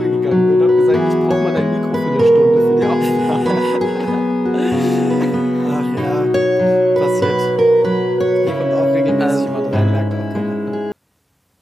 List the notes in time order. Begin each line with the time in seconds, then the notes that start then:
Already playing: B2 F#3 D#4 F#4 B4
0.31 F#3
0.69 B4
0.94 E3 B3 F#4 G#4
1.30 C#5
1.57 G#3
1.94 B4
2.19 B2 A#4
2.57 F#4
2.81 G#3 G#4
3.19 F#4
3.45 F#3 B4
3.81 G#4
4.08 B3
4.45 F#4
4.71 C#3 F#4
5.10 B4
5.34 B3
5.72 B4
5.97 B2 D#4 F#4
6.34 C#5
6.59 F#3
6.96 B4
7.22 B2 B4
7.59 A#4
7.84 F#3 B4
8.20 C#5
8.47 C#3 C#4 E4
8.83 E4
9.08 G#3
9.47 C#4
9.73 G#2 E4
10.11 E4
10.35 G#3
10.73 G#4